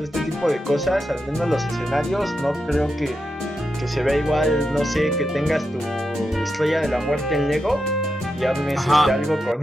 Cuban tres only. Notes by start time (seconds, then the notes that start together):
0.13 G4 A#4 D#5
0.31 F4
0.65 C5
0.83 F4
1.51 D5
1.86 F5
2.20 D5
2.54 F4
2.89 A#4
3.06 F4
3.40 D#5
3.57 F4
3.92 A#4
4.26 C5
4.60 F5
4.94 C5
5.29 F4
5.63 G4
5.80 D4
6.15 A#4
6.32 D4
6.66 G4
7.00 C5
7.35 D#5
7.69 C5
8.04 D#4
8.38 G#4
8.55 D#4
8.89 C5
9.06 D#4
9.41 G#4